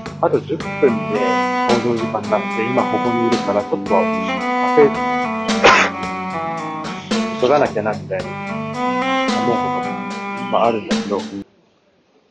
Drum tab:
HH |xxxxxxxxxxxxxx|xxxxxxxxxxxxxx|xxxxxxxxxxxxxx|
SD |------ooo---o-|------o----oo-|------o--o--oo|
BD |o-o--------o--|o---o---o--o--|o-o--------o--|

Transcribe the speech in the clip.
あと10分で搭乗時間になって、今ここにいるから、ちょっとは 焦、急がなきゃな、みたいな、思うことも、まああるんだけど、